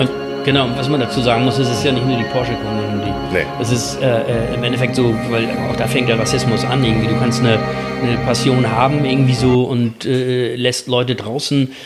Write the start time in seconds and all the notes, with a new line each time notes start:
Already playing: C#2 C#3 G#3 F4 G#4 C#5 G#5 F6
0.07 C#4 F#6
0.49 C#3 G#6, taiko
0.93 C#4
1.13 taiko
1.35 C#3
1.77 C#3, taiko
2.20 C#4 A#6
2.40 taiko
2.61 C#4
3.03 C#3, taiko
3.46 C#4
3.67 taiko
3.88 C#3
4.29 C2 C3 A#3 G4 A#4 D#5 G5 C7, taiko
4.73 C4
4.94 taiko
5.14 C4 C#7
5.58 C3, taiko
6.00 C4
6.21 taiko
6.43 C3
6.85 C3, taiko
7.27 C4
7.48 taiko
7.70 C4
8.12 C3, taiko
8.53 C4 C5 C7
8.75 taiko
8.96 C3
9.37 F1 F2 A3 G4 A4 C5 F5 G5 C6 D6, taiko